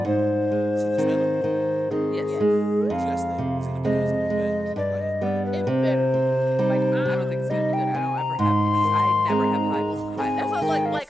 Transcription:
<<
  \new Staff \with { instrumentName = "Recorder" } { \time 3/4 \key aes \lydian \tempo 4 = 66 c''2 aes'4 | f''8. r16 ees''4 d''16 ees''16 d''16 b'16 | c''2 ees''16 g''16 aes''16 bes''16 | c'''4 bes''8. r16 aes''8 g''16 f''16 | }
  \new Staff \with { instrumentName = "Nylon-string guitar" } { \clef bass \time 3/4 \key aes \lydian aes,8 aes8 <ees c'>8 ees8 <ees c'>8 aes8 | f,8 c8 <aes c'>8 aes8 g,8 <g b>8 | c8 c'8 <g ees'>8 g8 <g ees'>8 c'8 | aes,8 ees8 <aes c'>8 aes8 <aes c'>8 ees8 | }
>>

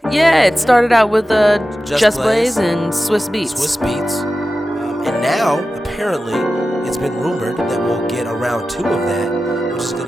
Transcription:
<<
  \new Staff \with { instrumentName = "Grand piano" } { \time 6/8 \key ees \major \tempo 4. = 48 <bes d' ees' g' d''>4. <ais d' eis' fis' c''>4. | <bes d' f' g' d''>4. <b d' f' g' d''>4. | <bes d' ees' g' des'' d''>4 r8 <ais d' eis' fis' c''>4 r8 | <bes d' f' g' d''>4 r8 <b d' f' g' d''>4 r8 | }
  \new Staff \with { instrumentName = "Grand piano" } { \clef bass \time 6/8 \key ees \major <ees, ees>4. <d, d>4. | <g,, g,>4. <g,, g,>4. | ees4. d4. | g,4. g,4. | }
  \new Staff \with { instrumentName = "Tonewheel organ" } { \time 6/8 \key ees \major << { r2. | r4. b'4 aes'8 | g'4 aes'8 fis'4 fis'8 | g'4. b'4 aes'8 | } \\ { r2. | r4. <d' f'>4. | bes4. c'4. | r4. <d' f'>4. | } >> }
  \new Staff \with { instrumentName = "Tonewheel organ" } { \clef bass \time 6/8 \key ees \major r2. | r2. | <f g d''>8 r4 <fis ais>4. | <f bes d'>8 r4 <f b>4. | }
>>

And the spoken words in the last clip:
Yeah, it started out with uh, Just Just, Blaze. Blaze. and Swizz Beatz. Swizz Beatz. Um, and now, apparently, it's been rumored that we'll get a round two of that, which is going